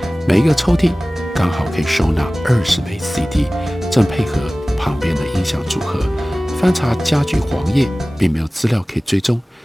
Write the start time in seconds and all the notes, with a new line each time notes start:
Already playing: B3 D4 G4 B4
0.02 E2 E3 E4 G4 B4 D5, pandeiro, tamborim, maracas, surdo
0.19 muted cavaquinho stroke, pandeiro, maracas
0.34 B3 D4 E4 G4 B4 D5, pandeiro, maracas
0.49 B1 G4 B4 D5, pandeiro, tamborim, maracas
0.68 E2 B2 E4 G4 B4 D5, pandeiro, maracas, surdo
0.86 B3 D4 G4 B4 D5, pandeiro, tamborim, maracas
1.01 A#4, pandeiro, tamborim
1.16 A#3 C4 G4 B4 D5, pandeiro, maracas
1.35 E2 E3 E4 A#4 C5 E5, pandeiro, tamborim, maracas, surdo
1.53 A#4 C5 E5, pandeiro, tamborim, maracas
1.66 A#3 C4 F#4 G4, muted cavaquinho stroke, pandeiro, tamborim
1.83 G4 A#4 C5 E5, pandeiro, maracas
2.01 E2 E3 A4, pandeiro, tamborim, maracas, surdo
2.18 A#3 C4 G4 A#4 C5 E5, pandeiro, tamborim, maracas
2.34 E4 A#4 B4 C5 E5, pandeiro, maracas
2.47 E2 C4 D4 A4 E5, pandeiro, maracas
2.52 A#4 C5
2.67 F2 F3 D4 A4 D5, pandeiro, tamborim, maracas, surdo
2.71 F5
2.86 muted cavaquinho stroke, pandeiro, maracas
3.00 C4 D4 A4 B4 D5 F5, pandeiro
3.15 C2 A4 D5 F5, pandeiro, tamborim, maracas
3.33 F2 C3 D4 A4 C5 D5, pandeiro, maracas, surdo
3.38 F5
3.50 C4 D4 A4 D5 F5, pandeiro, tamborim, maracas
3.55 A4
3.66 A4, pandeiro, tamborim, maracas
3.81 A3 C4 F#4 A4 D5 F5, pandeiro, maracas
4.01 D2 D3 F#4 A4 C5 D5, pandeiro, tamborim, maracas, surdo
4.19 A4 C5 D5, pandeiro, tamborim, maracas
4.33 A3 C4 F#4 B4, muted cavaquinho stroke, pandeiro, tamborim, maracas, surdo
4.49 A4 C5 D5, pandeiro, maracas
4.67 D2 A2 A4, pandeiro, tamborim, maracas, surdo
4.85 A3 C4 F#4 A4 C5 D5, pandeiro, tamborim, maracas
5.00 F#4 A4 B4 C5 D5, pandeiro, maracas
5.15 C2 A3 B3 F#4 A4 C5 D5, pandeiro, maracas
5.34 D#2 D#3 D#4 A4 B4 D#5, pandeiro, tamborim, maracas, surdo
5.51 muted cavaquinho stroke, pandeiro, maracas
5.65 A3 B3 D#4 F#4 G4 A4 B4 D#5, pandeiro, maracas
5.81 F#2 A4 B4 D#5, pandeiro, tamborim, maracas
6.00 D#2 D#3 D#4 G4 A4 B4 D#5, pandeiro, maracas, surdo
6.17 A3 B3 F#4 A4 B4 D#5, pandeiro, tamborim, maracas
6.32 F#4, pandeiro, tamborim
6.46 B3 D4 A4 B4 D#5, pandeiro, maracas
6.67 E2 E3 E4 G4 B4 D5, pandeiro, tamborim, maracas, surdo
6.83 G4 B4 D5, pandeiro, tamborim, maracas
6.98 B3 D4 G4 B4, muted cavaquinho stroke, pandeiro, tamborim, maracas
7.14 G4 A4 B4 D5, pandeiro, maracas
7.33 E2 B2 A4, pandeiro, tamborim, maracas, surdo
7.50 B3 D4 G4 B4 D5, pandeiro, tamborim, maracas
7.66 E4 G4 B4 D5, pandeiro, maracas
7.80 C#2 F#3 A3 D4 G4 B4 D5, pandeiro, maracas
8.00 D2 D3 D4 A4 D5 F#5, pandeiro, tamborim, maracas, surdo
8.17 muted cavaquinho stroke, pandeiro, maracas